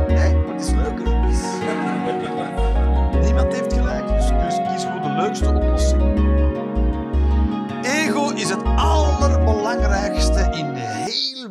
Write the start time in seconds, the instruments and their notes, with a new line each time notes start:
Already playing: analog synth pad F#3 A#3 C#4 D#4 F#4, nylon-string guitar C#4 F#4 A#4, soft synth lead C#5
0.08 sub bass D#2, nylon-string guitar D#3, tine electric piano A#3 C#4 D#4 F#4
0.12 tine electric piano C#5
0.29 nylon-string guitar F#4
0.47 nylon-string guitar C#4
0.67 sub bass B1, nylon-string guitar F#4
0.85 sub bass A#1, nylon-string guitar C#4
1.06 sub bass A#1, nylon-string guitar A#4
1.23 nylon-string guitar F#4, synth pluck F#4, tine electric piano G#5
1.43 nylon-string guitar A#4, tine electric piano A#5
1.61 nylon-string guitar D#3, tine electric piano G#5
1.81 nylon-string guitar F#4
1.99 nylon-string guitar C#4, tine electric piano F#5
2.20 nylon-string guitar F#4
2.37 nylon-string guitar C#4, tine electric piano C#5 F5 F#5
2.57 sub bass G#1, nylon-string guitar A#4
2.75 sub bass C2, nylon-string guitar F#4, tine electric piano D#5 G#5
2.95 nylon-string guitar A#4, tine electric piano F5 A#5
3.11 sub bass C#2, nylon-string guitar C#3, analog synth pad G#3 B3 F#4, tine electric piano B3 C#4 F#4 G#4, soft synth lead C#5
3.16 tine electric piano B4
3.22 tine electric piano C#5
3.34 nylon-string guitar B3
3.51 nylon-string guitar G#3, synth pluck A#4
3.71 sub bass A#1, nylon-string guitar B3
3.83 soft synth lead D5
3.89 sub bass G#1, nylon-string guitar G#3, soft synth lead D#5
4.09 sub bass G#1, nylon-string guitar F#4
4.21 soft synth lead F#5
4.27 nylon-string guitar B3, soft synth lead F5
4.47 nylon-string guitar F#4
4.65 nylon-string guitar C#3, soft synth lead F#5
4.86 nylon-string guitar B3
5.03 nylon-string guitar G#3
5.24 nylon-string guitar B3
5.40 sub bass C#2, tine electric piano B3 D#4 F4 G#4 C#5, analog synth pad B3 C#4 D#4 F4, soft synth lead D#5
5.61 sub bass B1, nylon-string guitar D#4
5.79 sub bass C2, nylon-string guitar B3
6.00 nylon-string guitar D#4, soft synth lead C#5
6.15 sub bass C#2, nylon-string guitar C#3, tine electric piano A#3 D#4 F#4 G#4, analog synth pad A#3 F#4
6.19 tine electric piano C#5
6.38 nylon-string guitar D#4
6.55 nylon-string guitar A#3
6.75 sub bass A#1, nylon-string guitar D#4
6.93 sub bass C#2, nylon-string guitar A#3
7.13 sub bass C#2, nylon-string guitar G#4
7.31 nylon-string guitar D#4
7.51 nylon-string guitar G#4
7.69 nylon-string guitar C#3
7.89 nylon-string guitar D#4
8.06 tine electric piano A#3 D#4 F#4 G#4 D#5, nylon-string guitar A#3, synth pluck G#4
8.27 nylon-string guitar D#4
8.45 nylon-string guitar A#3, tine electric piano G#5 C#6
8.65 sub bass B1, nylon-string guitar G#4, tine electric piano F5 A#5
8.83 sub bass D2, nylon-string guitar D#4, synth pluck G#4, tine electric piano D#5 G#5
9.03 nylon-string guitar G#4, tine electric piano C#5 F#5
9.09 synth pluck C#5
9.19 sub bass D#2, nylon-string guitar D#3, analog synth pad F#3 A#3, tine electric piano A#3 C#4 D#4 F#4, soft synth lead C#5
9.23 tine electric piano C#5
9.31 synth pluck D#5
9.41 nylon-string guitar F#4
9.58 nylon-string guitar C#4
9.79 sub bass B1, nylon-string guitar F#4
9.91 soft synth lead F5
9.96 sub bass A#1, nylon-string guitar C#4, soft synth lead D#5
10.17 sub bass A#1, nylon-string guitar A#4
10.34 nylon-string guitar F#4, soft synth lead F5
10.55 nylon-string guitar A#4
10.73 soft synth lead F#5
10.93 nylon-string guitar F#4